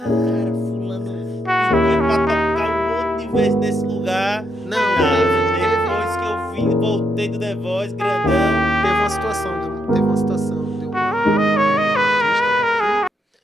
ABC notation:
X:1
M:4/4
L:1/16
Q:"Swing" 1/4=73
K:G#m
V:1 name="Muted trumpet"
z6 F2 (3E2 C2 D2 E3 z | z6 B2 =A2 A2 =F3 z | z6 G2 =G2 ^G2 =G3 z | z4 z F A d c d B A B A G F |]
V:2 name="Grand piano"
[A,,A,CEG]8 [D,,D,CE=G]8 | [G,,D,B,FB]8 [=F,,_E,C=F=A]8 | [A,,E,CGA]8 [D,,D,CE=g]8 | [G,,D,B,FA]6 [D,G,DG]8- [D,G,DG]2 |]